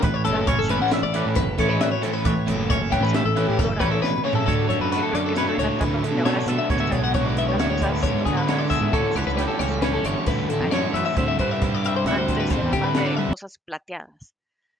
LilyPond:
<<
  \new Staff \with { instrumentName = "Clean electric guitar" } { \time 5/4 \key d \major \tempo 4 = 135 b'16 cis''16 a'8 cis''16 a'16 b'16 fis''16 e''16 d''8 r16 b'8 a'16 b'16 e''16 cis''16 a'16 b'16 | cis''8 a'8 cis''16 a'16 g'16 b'16 g'16 a'8 g'16 a'8 b'16 a'16 b'8 cis''16 a'16 | a'8 cis''16 b'16 b'16 a'16 d''16 a'16 b'16 a'16 cis''8 b'8 a'8 cis''8 e''16 e''16 | cis''16 e''16 cis''16 fis''16 cis''16 d''16 e''16 cis''16 e''16 cis''8 b'16 cis''8 gis'16 b'8 d''16 e''8 |
a'8 cis''16 b'16 b'16 a'16 cis''16 a'16 b'16 a'16 cis''8 b'8 a'8 cis''8 e''16 e''16 | c''16 e''16 c''16 e''16 c''16 d''16 e''16 c''16 e''16 c''8 b'16 c''8 g'16 b'8 d''16 e''8 | }
  \new Staff \with { instrumentName = "Clean electric guitar" } { \time 5/4 \key d \major << { b'4 cis''8 b'8 e''8 b'4 cis''8 b'4 | b'4 cis''8 b'8 e''8 b'4 cis''4. | cis''8 a'8 fis'4 cis''2 a'16 b'16 a'8 | cis''8 gis'8 fis'4 cis''2 cis''8 gis'8 |
cis''8 b'8 g'4 cis''2 cis''8 b'8 | e''8 b'8 e'4 fis''2 fis''8 b'8 | } \\ { a,4 cis'4. a,4. a,4 | a,4 cis'4. a,4. b,8 cis8 | d4. d'4 a,4. d4 | d4. b4 d4. d4 |
d4. cis'4 d4. d4 | d4. g4 d4. d4 | } >> }
  \new Staff \with { instrumentName = "Overdriven electric guitar" } { \time 5/4 \key d \major r8 <e a cis' e'>8 r8 <e a cis' e'>8 r8 <e a cis' e'>8 r8 <e a cis' e'>8 r8 <e a cis' e'>8 | r8 <e a cis' e'>8 r8 <e a cis' e'>8 r8 <e a cis' e'>8 r8 <e a cis' e'>8 r8 <e a cis' e'>8 | <d fis a d'>8 <fis a d'>8 <d fis a d'>8 <fis a d'>8 <d fis a d'>8 <fis a d'>8 <d fis a d'>8 <fis a d'>8 <d fis a d'>8 <fis a d'>8 | <d gis b e'>8 <gis b e'>8 <d gis b e'>8 <gis b e'>8 <d gis b e'>8 <gis b e'>8 <d gis b e'>8 <gis b e'>8 <d gis b e'>8 <gis b e'>8 |
<a, e g cis' e'>8 <g cis' e'>8 <a, e g cis' e'>8 <g cis' e'>8 <e g cis' e'>8 <g cis' e'>8 <a, e g cis' e'>8 <g cis' e'>8 <a, e g cis' e'>8 <g cis' e'>8 | <c g c' e'>8 <g c' e'>8 <c g c' e'>8 <g c' e'>8 <c g c' e'>8 <g c' e'>8 <c g c' e'>8 <g c' e'>8 <c g c' e'>8 <g c' e'>8 | }
  \new Staff \with { instrumentName = "Fingered electric bass" } { \clef bass \time 5/4 \key d \major a,,8 fis,,4~ fis,,16 a,,16 r16 a,,8 a,16 fis,,8 a,,8 r4 | a,,8 fis,,4~ fis,,16 a,,16 r16 a,,8 a,16 fis,,8 a,,8 r4 | d,16 r16 fis,16 fis,8 r16 fis,4 cis,16 r16 d,8 d16 b,8. b,16 r16 | d,8 b,,4. d,4~ d,16 gis,16 d4~ d16 gis,16 |
d,16 r16 cis,16 cis,8 r16 cis,4 g,,16 r16 d,8 d16 fis,8. fis,16 r16 | d,8 g,4. d,4~ d,16 e,16 d4~ d16 e,16 | }
  \new DrumStaff \with { instrumentName = "Drums" } \drummode { \time 5/4 <hh bd>8 hh8 <hh bd sn>8 hh8 <hh sn>8 hh8 <hh bd sn>8 <hh bd sn>8 <hh sn>8 <hh sn>8 | <hh bd>8 hh8 <hh bd>8 <hh bd>8 <hh sn>8 <hh sn>8 <hh bd>8 <hh bd>8 \tuplet 3/2 { sn8 toml8 tomfh8 } | <hh bd>8 hh8 <hh sn>8 hh8 <hh sn>8 hh8 <hh bd sn>8 hh8 <hh sn>8 hh8 | <hh bd>8 <hh bd>8 <hh bd sn>8 hh8 <hh sn>8 <hh bd>8 <hh bd>8 <hh bd>8 <hh sn>8 <hh bd>8 |
<hh bd>8 <hh sn>8 <hh sn>8 hh8 <hh sn>8 <hh sn>8 <hh bd>8 hh8 <hh sn>8 hh8 | <hh bd>8 <hh bd>8 <hh bd>8 hh8 <hh sn>8 <hh bd>8 <hh bd>8 <hh bd>8 <hh sn>8 tommh8 | }
>>